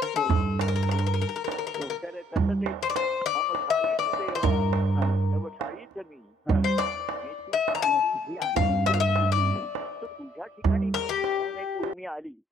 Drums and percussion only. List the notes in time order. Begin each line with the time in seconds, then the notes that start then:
0.30 darbuka dum
0.59 darbuka tek
0.74 darbuka ka
0.89 darbuka tek
1.18 darbuka ka
1.48 darbuka tek
1.77 darbuka ka
2.37 darbuka dum
2.66 darbuka tek
2.81 darbuka ka
2.96 darbuka tek
3.26 darbuka ka
3.55 darbuka tek
3.84 darbuka tek
3.99 darbuka ka
4.13 darbuka tek
4.28 darbuka ka
4.44 darbuka dum
4.73 darbuka tek
4.87 darbuka ka
5.02 darbuka tek
5.32 darbuka ka
5.61 darbuka tek
5.91 darbuka ka
6.50 darbuka dum
6.79 darbuka tek
6.94 darbuka ka
7.09 darbuka tek
7.39 darbuka ka
7.68 darbuka tek
7.98 darbuka ka
8.56 darbuka dum
8.86 darbuka tek
9.01 darbuka ka
9.16 darbuka tek
9.46 darbuka ka
9.75 darbuka tek
10.05 darbuka ka
10.65 darbuka dum
10.94 darbuka tek
11.09 darbuka ka
11.24 darbuka tek
11.54 darbuka ka
11.83 darbuka tek